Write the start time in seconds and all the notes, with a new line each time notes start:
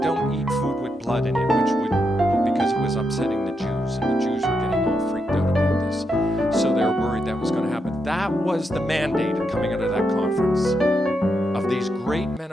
0.02 G#5
0.07 G#4
0.16 C#2 G#4 G#5
0.47 B4 B5
0.63 B3 C#4 D#4 F4
1.06 C2 C3
1.35 A#4 A#5
1.48 A#3 C4 D4 D#4 A4 A5
1.91 G1 G4 G5
2.19 F4 F5
2.33 A#3 C4 D4 D#4
2.60 G4 G5
2.76 C#2
3.18 B3 C#4 E4
3.60 C2
4.01 A#3 C4 D4 E4 G4 G5
4.43 B1 F#4 F#5
4.72 E4 E5
4.86 A3 B3 D4
5.28 F#1 F#2 D4 D5
5.45 C5
5.55 D4 D5
5.70 A3 B3 D4
6.09 A1 E4 E5
6.38 D4 D5
6.53 G3 A3 B3 C4 E4 E5
6.81 F#4 F#5
6.97 D2
7.41 E3 F#3 B3 C4 D4
7.85 D2
8.27 E3 F#3 C#4 D4
8.70 A1 C#5
8.98 E4
9.11 E3 F#3 C#4 D4 A4
9.40 C#5
9.53 A1 C5
9.82 B4
9.95 G3 A3 C4 A4
10.22 G4
10.38 D2 F#3 F#4
10.65 B4
10.80 F#3 C4 D4 D5
11.06 C#5
11.22 G2
11.64 G3 B3 F#4
12.06 D2